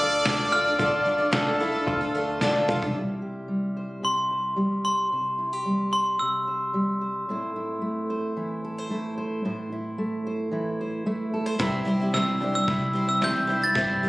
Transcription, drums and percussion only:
0.26 snare
0.79 kick
1.33 snare
1.87 kick
2.41 snare
2.69 mid tom
2.82 floor tom
11.60 kick, snare
12.14 snare
12.68 kick, snare
13.22 snare
13.75 kick, snare

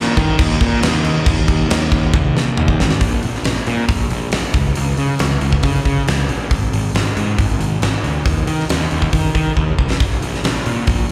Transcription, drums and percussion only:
0.17 kick, crash
0.39 kick, crash
0.61 kick, crash
0.83 snare, crash
1.04 crash
1.26 kick, crash
1.48 kick, crash
1.70 snare, crash
1.92 kick, crash
2.14 kick, high tom
2.37 snare
2.57 mid tom
2.68 kick
2.80 snare
2.91 snare
3.01 kick, open hi-hat
3.23 open hi-hat
3.35 snare
3.45 snare, open hi-hat
3.67 open hi-hat
3.89 kick, open hi-hat
4.10 open hi-hat
4.32 snare, open hi-hat
4.54 kick, open hi-hat
4.75 open hi-hat
4.97 open hi-hat
5.19 snare, open hi-hat
5.41 open hi-hat
5.53 kick
5.63 kick, open hi-hat
5.85 kick, open hi-hat
6.08 snare, open hi-hat
6.29 open hi-hat
6.51 kick, open hi-hat
6.73 open hi-hat
6.95 snare, open hi-hat
7.17 open hi-hat
7.38 kick, open hi-hat
7.61 open hi-hat
7.82 snare, open hi-hat
8.04 open hi-hat
8.26 kick, open hi-hat
8.47 open hi-hat
8.59 snare
8.69 snare, open hi-hat
8.91 open hi-hat
9.02 kick
9.13 kick, open hi-hat
9.35 kick, open hi-hat
9.57 kick
9.79 kick
9.91 snare
10.00 kick, open hi-hat
10.22 open hi-hat
10.34 snare
10.44 snare, open hi-hat
10.66 open hi-hat
10.87 kick, open hi-hat

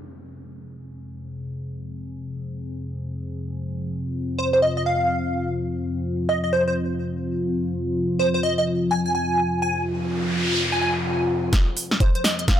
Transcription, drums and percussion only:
11.53 kick, snare, closed hi-hat
11.77 open hi-hat
11.91 snare
12.00 kick, closed hi-hat
12.15 closed hi-hat
12.24 snare, open hi-hat
12.39 closed hi-hat
12.48 kick, snare, closed hi-hat

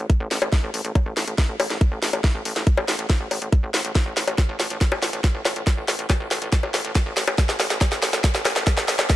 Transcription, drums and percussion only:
0.10 kick, closed hi-hat
0.31 snare, open hi-hat
0.42 closed hi-hat, high bongo
0.53 kick, snare, closed hi-hat
0.74 open hi-hat
0.85 closed hi-hat
0.95 kick, closed hi-hat, high bongo
1.17 snare, open hi-hat
1.28 closed hi-hat
1.38 kick, snare, closed hi-hat
1.60 open hi-hat, high bongo
1.70 snare, closed hi-hat
1.81 kick, closed hi-hat
2.03 snare, open hi-hat
2.13 closed hi-hat, high bongo
2.24 kick, snare, closed hi-hat
2.45 open hi-hat
2.56 snare, closed hi-hat
2.67 kick, closed hi-hat
2.77 high bongo
2.88 snare, open hi-hat
2.99 closed hi-hat
3.10 kick, snare, closed hi-hat
3.31 open hi-hat, high bongo
3.42 closed hi-hat
3.52 kick, closed hi-hat
3.74 snare, open hi-hat
3.85 closed hi-hat
3.95 kick, snare, closed hi-hat
4.17 snare, open hi-hat
4.28 closed hi-hat, high bongo
4.38 kick, snare, closed hi-hat
4.60 snare, open hi-hat
4.70 closed hi-hat
4.81 kick, snare, closed hi-hat
4.92 high bongo
5.03 snare, open hi-hat
5.13 closed hi-hat
5.24 kick, snare, closed hi-hat
5.45 snare, open hi-hat, high bongo
5.56 closed hi-hat
5.67 kick, snare, closed hi-hat
5.88 snare, open hi-hat
5.99 closed hi-hat
6.10 kick, snare, closed hi-hat, high bongo
6.31 snare, open hi-hat
6.42 closed hi-hat
6.53 kick, snare, closed hi-hat
6.63 high bongo
6.74 snare, open hi-hat
6.85 closed hi-hat
6.95 kick, snare, closed hi-hat
7.17 snare, open hi-hat
7.28 closed hi-hat, high bongo
7.38 kick, snare, closed hi-hat
7.49 snare
7.60 snare, open hi-hat
7.70 snare, closed hi-hat
7.81 kick, snare, closed hi-hat, high bongo
7.92 snare
8.03 snare, open hi-hat
8.13 snare, closed hi-hat
8.24 kick, snare, closed hi-hat
8.35 snare
8.45 snare, open hi-hat, high bongo
8.56 snare, closed hi-hat
8.67 kick, snare, closed hi-hat
8.77 snare
8.88 snare, open hi-hat
8.99 snare, closed hi-hat, high bongo
9.10 kick, snare, closed hi-hat

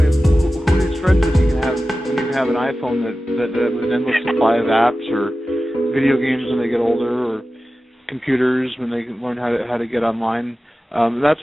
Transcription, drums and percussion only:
0.12 shaker
0.25 kick, shaker
0.39 shaker
0.52 shaker
0.67 kick, cross-stick, shaker
0.80 shaker
0.95 shaker
1.07 kick, shaker
1.23 cross-stick, shaker
1.35 kick, shaker
1.49 shaker
1.62 cross-stick, shaker
1.77 shaker
1.89 cross-stick, shaker
2.05 shaker
2.17 cross-stick, shaker
2.32 shaker

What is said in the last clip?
mean, who, who needs friends when you can have when you can have an iPhone that, that that with an endless supply of apps or video games when they get older or computers when they can learn how to how to get online. Um, that's